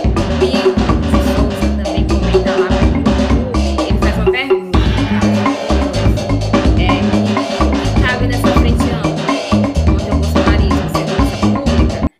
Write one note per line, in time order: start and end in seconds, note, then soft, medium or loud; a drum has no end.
0.04 kick medium
0.17 0.27 F#1 medium
0.17 0.25 E4 medium
0.17 snare soft
0.17 closed hi-hat medium
0.28 0.49 D#2 medium
0.28 snare soft
0.41 0.49 F#4 medium
0.41 closed hi-hat medium
0.53 snare medium
0.65 0.73 F#4 medium
0.65 closed hi-hat medium
0.77 kick medium
0.77 snare medium
0.89 1.09 D#2 medium
0.89 0.97 D#4 medium
0.89 kick medium
0.89 closed hi-hat medium
1.01 1.09 C#4 medium
1.01 snare soft
1.13 1.33 C#2 medium
1.13 1.22 D#4 medium
1.13 kick medium
1.13 snare medium
1.13 closed hi-hat medium
1.25 snare medium
1.25 closed hi-hat medium
1.37 1.47 D#2 medium
1.37 1.47 C#4 medium
1.37 kick medium
1.37 closed hi-hat medium
1.50 snare soft
1.61 1.81 C#2 medium
1.61 1.70 D#4 medium
1.61 closed hi-hat medium
1.85 2.02 D#4 medium
1.85 closed hi-hat medium
1.97 kick medium
2.09 2.20 C#2 medium
2.09 2.19 E4 medium
2.09 closed hi-hat medium
2.21 2.42 A#1 medium
2.21 snare soft
2.33 2.42 F#4 medium
2.33 closed hi-hat medium
2.46 snare medium
2.57 2.66 F#4 medium
2.57 closed hi-hat soft
2.70 kick medium
2.70 snare medium
2.82 3.02 D#2 loud
2.82 2.90 D#4 medium
2.82 kick medium
2.82 snare soft
2.82 closed hi-hat medium
2.95 3.02 C#4 medium
3.06 3.26 C#2 medium
3.06 3.14 D#4 medium
3.06 kick medium
3.06 snare medium
3.06 closed hi-hat medium
3.18 snare medium
3.18 closed hi-hat medium
3.30 3.40 D#2 medium
3.30 3.38 C#4 medium
3.30 kick medium
3.30 closed hi-hat medium
3.54 3.74 C#2 medium
3.54 3.62 D#4 medium
3.54 open hi-hat medium
3.66 closed hi-hat soft
3.78 3.86 D#4 medium
3.78 closed hi-hat medium
3.90 kick medium
4.02 4.12 C#2 medium
4.02 4.10 E4 medium
4.02 snare soft
4.02 closed hi-hat medium
4.14 4.24 A#1 medium
4.27 4.35 F#4 medium
4.50 4.58 F#4 medium
4.73 5.04 G#1 loud
4.73 4.83 D#4 medium
4.73 kick medium
4.73 crash loud
4.86 kick medium
4.86 closed hi-hat soft
4.97 5.06 C#4 medium
4.97 closed hi-hat medium
5.10 5.20 G#2 medium
5.21 5.42 G#2 medium
5.21 5.30 D#4 medium
5.21 closed hi-hat medium
5.33 snare soft
5.33 closed hi-hat soft
5.45 5.54 C#4 medium
5.45 open hi-hat medium
5.69 5.80 C#2 medium
5.69 5.78 D#4 medium
5.69 snare soft
5.69 closed hi-hat medium
5.81 5.89 C#4 medium
5.81 closed hi-hat soft
5.93 6.14 G#1 medium
5.93 snare soft
5.93 closed hi-hat medium
6.05 6.14 D#4 medium
6.05 kick medium
6.05 closed hi-hat soft
6.17 closed hi-hat medium
6.29 6.59 G#1 medium
6.29 6.38 C#4 medium
6.29 closed hi-hat soft
6.41 closed hi-hat medium
6.53 6.61 D#4 medium
6.53 snare medium
6.65 6.95 G#1 loud
6.65 6.80 D#4 medium
6.65 kick loud
6.65 closed hi-hat medium
6.77 kick medium
6.77 closed hi-hat soft
6.89 6.97 C#4 medium
6.89 snare soft
6.89 closed hi-hat medium
7.01 7.11 G#2 medium
7.01 snare soft
7.12 7.33 G#2 medium
7.12 7.21 D#4 medium
7.12 closed hi-hat medium
7.25 snare soft
7.25 closed hi-hat soft
7.37 7.45 C#4 medium
7.37 open hi-hat medium
7.49 snare soft
7.60 7.70 C#2 loud
7.60 7.68 D#4 medium
7.60 closed hi-hat medium
7.72 7.80 C#4 medium
7.72 snare soft
7.84 8.04 G#1 medium
7.84 closed hi-hat medium
7.96 8.04 D#4 medium
7.96 kick medium
7.96 snare soft
7.96 closed hi-hat soft
8.08 closed hi-hat medium
8.19 8.50 G#1 medium
8.19 8.36 C#4 medium
8.32 closed hi-hat medium
8.44 8.52 D#4 medium
8.44 snare medium
8.56 8.86 D#2 medium
8.56 8.65 D#4 medium
8.56 kick loud
8.56 closed hi-hat medium
8.68 kick medium
8.68 closed hi-hat soft
8.80 8.88 C#4 medium
8.80 snare soft
8.80 closed hi-hat medium
8.92 9.02 D#3 medium
9.04 9.24 D#3 medium
9.04 9.12 D#4 medium
9.04 closed hi-hat medium
9.16 snare soft
9.16 closed hi-hat soft
9.28 9.37 C#4 medium
9.28 open hi-hat medium
9.51 9.62 G#2 loud
9.51 9.59 D#4 medium
9.51 closed hi-hat medium
9.63 9.72 C#4 medium
9.63 muted fingered electric bass stroke soft
9.63 closed hi-hat soft
9.75 9.96 D#2 loud
9.75 closed hi-hat medium
9.87 9.96 D#4 medium
9.87 kick medium
9.87 closed hi-hat soft
9.99 closed hi-hat medium
10.11 10.42 D#2 medium
10.11 10.20 C#4 medium
10.11 closed hi-hat soft
10.23 closed hi-hat medium
10.35 10.43 D#4 medium
10.35 snare medium
10.46 10.77 D#2 loud
10.46 10.55 D#4 medium
10.46 kick medium
10.46 closed hi-hat medium
10.58 kick medium
10.58 closed hi-hat soft
10.70 10.79 C#4 medium
10.70 snare soft
10.70 closed hi-hat medium
10.83 10.93 D#3 medium
10.94 11.14 D#3 medium
10.94 11.03 D#4 medium
10.94 closed hi-hat medium
11.07 snare soft
11.07 closed hi-hat soft
11.18 11.27 C#4 medium
11.18 kick medium
11.18 open hi-hat medium
11.42 11.52 G#2 medium
11.42 11.50 D#4 medium
11.42 closed hi-hat medium
11.55 11.63 C#4 medium
11.55 muted fingered electric bass stroke soft
11.66 11.86 D#2 loud
11.66 snare soft
11.66 closed hi-hat medium
11.78 11.87 D#4 medium
11.78 kick medium
11.78 closed hi-hat soft
11.89 closed hi-hat medium
12.02 12.07 D#2 medium
12.02 12.07 C#4 medium